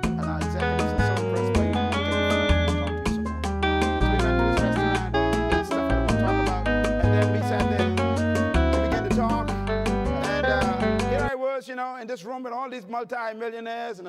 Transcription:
Already playing: grand piano F#4 F#5 F#6
0.03 upright bass E2, high bongo, low bongo, high conga, high timbale, low timbale, claves, maracas
0.22 grand piano D#4 D#5 D#6, high conga, maracas
0.41 grand piano G#3 G#4 G#5, high bongo, high timbale, maracas
0.60 trombone G#3, tenor saxophone B3, high conga, high timbale
0.79 grand piano D#4 D#5 D#6, high bongo, high conga, high timbale, claves, maracas
0.98 upright bass G#2, grand piano G#3 G#4 G#5, trombone G#3, tenor saxophone B3, high conga, maracas
1.17 trombone F#3, tenor saxophone A#3, high bongo, high conga, high timbale, maracas
1.36 grand piano B3 B4 B5, high conga, maracas
1.55 upright bass F2, trombone E3, tenor saxophone G#3, high bongo, low bongo, high conga, high timbale, low timbale, claves, maracas
1.73 grand piano G#3 G#4 G#5, trombone G#3, tenor saxophone B3, high conga, high timbale, maracas
1.92 trombone G#3, tenor saxophone D4, high bongo, high conga, high timbale, claves, maracas
2.11 grand piano C4 C5 C6, high bongo, high conga, maracas
2.30 grand piano D#4 D#5 D#6, high bongo, high conga, high timbale, maracas
2.49 upright bass E2, grand piano G#4 G#5 G#6, high bongo, low conga, high timbale, claves, maracas
2.68 grand piano D4 D5 D6, high bongo, high conga, low conga, maracas
2.87 grand piano G#4 G#5 G#6, high bongo, high conga, high timbale
3.06 upright bass D#2, high bongo, low bongo, high conga, high timbale, claves, maracas
3.25 grand piano C4 C5 C6, high conga, maracas
3.44 grand piano G3 G4 G5, high bongo, high conga, high timbale, maracas
3.63 trombone D#4, tenor saxophone G4, high conga, high timbale
3.82 grand piano C4 C5 C6, high bongo, high conga, high timbale, claves, maracas
4.00 upright bass A#1, grand piano G3 G4 G5, trombone D#4, tenor saxophone G4, high conga, maracas
4.19 trombone C4, tenor saxophone F4, high bongo, high conga, high timbale, maracas
4.38 grand piano A#3 A#4 A#5, high conga
4.57 upright bass A#1, trombone C4, tenor saxophone D#4, high bongo, low bongo, high conga, high timbale, low timbale, claves, maracas
4.76 grand piano G#3 G#4 G#5, trombone D#4, tenor saxophone G4, high conga, high timbale, maracas
4.95 high bongo, high conga, high timbale, claves, maracas
5.13 grand piano C#4 C#5 C#6, trombone E4, tenor saxophone G#4, high bongo, high conga
5.33 grand piano E4 E5 E6, high bongo, high conga, high timbale, maracas
5.51 upright bass D#2, trombone E4, grand piano G4 G5 G6, tenor saxophone G#4, high bongo, low conga, high timbale, claves, maracas
5.70 trombone C#4, grand piano C#4 C#5 C#6, tenor saxophone E4, high bongo, high conga, maracas
5.89 upright bass A#1, grand piano G4 G5 G6, high bongo, high conga, high timbale
6.08 upright bass G#1, trombone A#3, tenor saxophone D#4, high bongo, low bongo, high conga, high timbale, low timbale, claves, maracas
6.27 trombone D#4, grand piano D#4 D#5 D#6, tenor saxophone G4, high conga, maracas
6.46 grand piano G#3 G#4 G#5, high bongo, high conga, high timbale, maracas
6.65 trombone B3, tenor saxophone D#4, high conga, high timbale
6.84 grand piano D#4 D#5 D#6, high bongo, high conga, high timbale, claves, maracas
7.03 upright bass G#2, grand piano G#3 G#4 G#5, trombone B3, tenor saxophone D#4, high conga, maracas
7.22 high bongo, high conga, high timbale, maracas
7.41 trombone G#3, grand piano B3 B4 B5, tenor saxophone B3, high conga
7.60 upright bass F#2, high bongo, low bongo, high conga, high timbale, claves, maracas
7.78 grand piano F#3 F#4 F#5, trombone G#3, tenor saxophone B3, high conga, high timbale, maracas
7.97 trombone A#3, tenor saxophone C#4, high bongo, high conga, high timbale, claves, maracas
8.16 grand piano A#3 A#4 A#5, trombone A#3, tenor saxophone D#4, high bongo, high conga, maracas
8.35 grand piano C#4 C#5 C#6, high bongo, high conga, high timbale, maracas
8.54 upright bass D2, trombone C4, tenor saxophone E4, grand piano F#4 F#5 F#6, high bongo, low conga, high timbale, claves, maracas
8.73 grand piano C4 C5 C6, high bongo, high conga, high timbale, maracas
8.92 upright bass A1, grand piano F#4 F#5 F#6, high bongo, high conga, high timbale
9.10 upright bass G1, high bongo, high conga, low timbale, claves, maracas
9.29 grand piano D4 D5 D6, low bongo, low timbale, maracas
9.48 grand piano G3 G4 G5, high bongo, high conga, high timbale, maracas
9.67 tenor saxophone A3, high conga, high timbale
9.86 grand piano G3 G4 G5, tenor saxophone B3, high bongo, high conga, high timbale, claves, maracas
10.05 upright bass D2, grand piano B3 B4 D5, tenor saxophone C#4, high conga, maracas
10.24 tenor saxophone D4, high bongo, high conga, high timbale, maracas
10.43 grand piano B3 B4 D5, tenor saxophone C4, high conga
10.61 upright bass G1, tenor saxophone B3, high bongo, low bongo, high conga, high timbale, low timbale, claves, maracas
10.80 grand piano G3 G4 G5, tenor saxophone A3, high conga, high timbale, maracas
10.99 tenor saxophone B3, high bongo, high conga, high timbale, claves, maracas
11.18 tenor saxophone D3, grand piano B3 B4 D5, high bongo, high conga, maracas

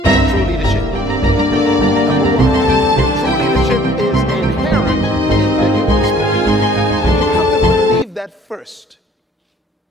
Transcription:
0.05 double bass section G1, tuba G1, cello section G2, trombone section D3 A#3, ambient pad D3 A#3 G4 D5, synth arpeggio sound G3, viola section C4, french horn section E4, violin section E5 A#5, felt piano E5, taiko, sub drop
0.20 cello section G2, synth arpeggio sound D4, violin section A#5, taiko low
0.35 double bass section G1, tuba G1, cello section G2, synth arpeggio sound D4, violin section G5, taiko low
0.50 taiko low
0.64 double bass section G1, tuba G1, cello section G2, synth arpeggio sound G3, viola section A#3, violin section A#5, taiko
0.93 tuba G1, double bass section G1, cello section G2, viola section C4, french horn section D4, synth arpeggio sound G4, violin section D5 G5
1.08 cello section G2, synth arpeggio sound G4, violin section A#5
1.22 double bass section G1, tuba G1, cello section G2, synth arpeggio sound G3, viola section A#3, violin section A#5, taiko
1.37 cello section G2, synth arpeggio sound D4, violin section A#5
1.51 double bass section G1, tuba G1, cello section G2, viola section A3, synth arpeggio sound A#3, violin section G5
1.65 cello section G2, synth arpeggio sound A#3, violin section A#5
1.80 double bass section G1, tuba G1, cello section G2, synth arpeggio sound G3, viola section A#3, violin section A#5
1.95 cello section G2, synth arpeggio sound D4, violin section A#5
2.09 double bass section G1, tuba G1, cello section G2, viola section C4, synth arpeggio sound G4, violin section G5
2.24 cello section G2, synth arpeggio sound D4, violin section A#5, taiko low
2.39 tuba C2, double bass section C2, synth arpeggio sound C3, cello section C3, ambient pad E3 C4 C5, trombone section E3 C4, viola section C4, french horn section A4, violin section A5 C6, taiko
2.53 cello section C3, synth arpeggio sound G3, violin section C6, taiko low
2.68 double bass section C2, tuba C2, cello section C3, synth arpeggio sound G3, violin section G5, taiko low
2.83 taiko low
2.97 double bass section C2, tuba C2, synth arpeggio sound C3, cello section C3, viola section D4, violin section C6, taiko
3.26 double bass section C2, tuba C2, cello section C3, synth arpeggio sound C4, viola section E4, french horn section G4, violin section G5
3.40 cello section C3, synth arpeggio sound C4, violin section C6
3.54 double bass section C2, tuba C2, cello section C3, synth arpeggio sound C3, viola section C4, felt piano C5, violin section C6, taiko
3.69 cello section C3, synth arpeggio sound G3, violin section C6
3.84 double bass section C2, tuba C2, cello section C3, synth arpeggio sound E3, violin section G5
3.98 cello section C3, synth arpeggio sound E3, violin section C6
4.13 double bass section C2, tuba C2, cello section C3, synth arpeggio sound C3, viola section A3, violin section C6
4.28 cello section C3, synth arpeggio sound G3, violin section C6
4.42 double bass section C2, tuba C2, cello section C3, synth arpeggio sound C4, violin section G5
4.57 cello section C3, synth arpeggio sound G3, violin section C6, taiko low
4.71 double bass section G#1, tuba G#1, cello section G#2, trombone section D#3, ambient pad D#3 G#4, viola section G#3, synth arpeggio sound G#3, french horn section D#4, violin section D#5 C6, taiko
4.86 cello section G#2, synth arpeggio sound D#4, violin section C6, taiko low
5.00 double bass section G#1, tuba G#1, cello section G#2, viola section C4, synth arpeggio sound D#4, violin section G#5, taiko low
5.15 taiko low
5.29 tuba G#1, double bass section G#1, cello section G#2, synth arpeggio sound G#3, violin section C6, taiko
5.58 tuba G#1, double bass section G#1, cello section G#2, felt piano F4 F5, synth arpeggio sound G#4, violin section G#5
5.73 cello section G#2, synth arpeggio sound G#4, violin section C6
5.87 tuba G#1, double bass section G#1, cello section G#2, synth arpeggio sound G#3, viola section D#4, french horn section G#4, violin section G#5 C6, taiko
6.02 cello section G#2, synth arpeggio sound D#4, violin section C6
6.17 tuba G#1, double bass section G#1, cello section G#2, synth arpeggio sound C4, viola section F4, violin section G#5
6.31 cello section G#2, synth arpeggio sound C4, violin section C6
6.46 tuba G#1, double bass section G#1, cello section G#2, synth arpeggio sound G#3, viola section D#4, violin section C6
6.61 cello section G#2, synth arpeggio sound D#4, violin section C6
6.75 tuba G#1, double bass section G#1, cello section G#2, synth arpeggio sound G#4, felt piano F5, violin section G#5
6.89 cello section G#2, synth arpeggio sound D#4, violin section C6, taiko low
7.04 tuba F1, double bass section F1, cello section F2, synth arpeggio sound F3, trombone section F3 C4, ambient pad F3 C4 A4 C5, viola section D4, french horn section A4, violin section A5 C6, taiko
7.18 cello section F2, synth arpeggio sound C4, violin section C6, taiko low
7.34 tuba F1, double bass section F1, cello section F2, synth arpeggio sound C4, violin section A5, taiko low
7.48 taiko low
7.62 double bass section F1, tuba F1, cello section F2, synth arpeggio sound F3, viola section C4, violin section C6, taiko
7.92 tuba F1, double bass section F1, cello section F2, viola section A3, synth arpeggio sound F4, violin section A5

